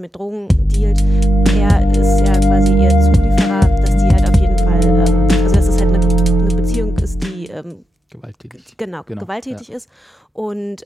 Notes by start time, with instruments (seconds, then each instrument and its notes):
0.50 808-style bass G1, analog synth pad G3 D4 A#4 F5, kick, closed hi-hat
0.74 closed hi-hat
0.98 closed hi-hat
1.22 closed hi-hat
1.46 snare, closed hi-hat
1.70 808-style bass G1, kick, closed hi-hat
1.94 closed hi-hat
2.18 closed hi-hat
2.26 closed hi-hat
2.34 closed hi-hat
2.42 closed hi-hat
2.66 closed hi-hat
2.78 808-style bass D2
2.90 closed hi-hat
3.14 808-style bass G1, kick, closed hi-hat
3.38 snare, closed hi-hat
3.62 808-style bass G1, kick, closed hi-hat
3.86 closed hi-hat
4.10 808-style bass G1, kick, closed hi-hat
4.18 closed hi-hat
4.26 closed hi-hat
4.34 808-style bass F1, analog synth pad F3 D#4 A4, kick, closed hi-hat
4.58 closed hi-hat
4.82 closed hi-hat
5.06 closed hi-hat
5.18 808-style bass G1
5.30 snare, closed hi-hat
5.36 808-style bass F1
5.54 808-style bass F1, kick, closed hi-hat
5.78 closed hi-hat
6.02 closed hi-hat
6.10 closed hi-hat
6.18 closed hi-hat
6.26 closed hi-hat
6.50 closed hi-hat
6.74 closed hi-hat
6.98 808-style bass F1, kick, closed hi-hat
7.22 snare, closed hi-hat
7.46 closed hi-hat
7.70 closed hi-hat
7.94 closed hi-hat
8.02 closed hi-hat
8.10 closed hi-hat